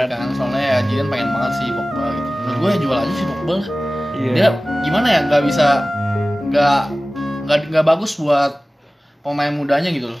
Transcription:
0.16 cello C#2, grand piano C#4, oboe C#5
0.67 cello G#2
0.92 grand piano G#4
1.17 cello C#2, grand piano C#4, oboe F5
1.67 grand piano F4, oboe F5
1.92 cello D#2, grand piano C#4, oboe D#5
2.41 cello A#2
2.67 grand piano G#4
2.91 cello D#2, grand piano C#4, oboe C#5
3.41 grand piano F4
3.67 cello D#2, grand piano A#3, oboe D#5
4.17 cello A#2
4.42 grand piano F#4
4.66 cello D#2, grand piano C#4, oboe F#5
5.16 grand piano F4
5.41 cello C#2, grand piano C4, oboe F5
5.92 cello G#2
6.15 grand piano G#4
6.41 cello C#2, grand piano C#4
6.90 grand piano F4
7.14 cello C#2, grand piano C#4, oboe C#5

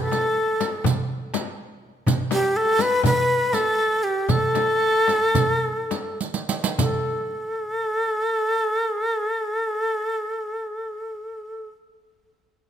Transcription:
0.01 shakuhachi A4
0.12 riq, darbuka tek, frame drum
0.61 riq, darbuka tek, frame drum
0.84 riq, frame drum, darbuka dum
1.09 darbuka ka
1.34 riq, darbuka tek, frame drum
1.57 darbuka ka
2.07 riq, darbuka dum, frame drum
2.31 shakuhachi G4, riq, darbuka tek, frame drum
2.56 shakuhachi A4
2.79 shakuhachi B4, riq, darbuka tek, frame drum
3.03 shakuhachi B4, riq, frame drum, darbuka dum
3.29 darbuka ka
3.53 shakuhachi A4, riq, darbuka tek, frame drum
3.79 darbuka ka
4.03 shakuhachi G4
4.29 shakuhachi A4, riq, frame drum, darbuka dum
4.55 riq, darbuka tek, frame drum
5.08 riq, darbuka tek, frame drum
5.35 riq, darbuka dum, frame drum
5.91 riq, darbuka tek, frame drum
6.21 riq
6.34 riq
6.49 riq
6.64 riq
6.79 shakuhachi A4, riq, frame drum, darbuka dum

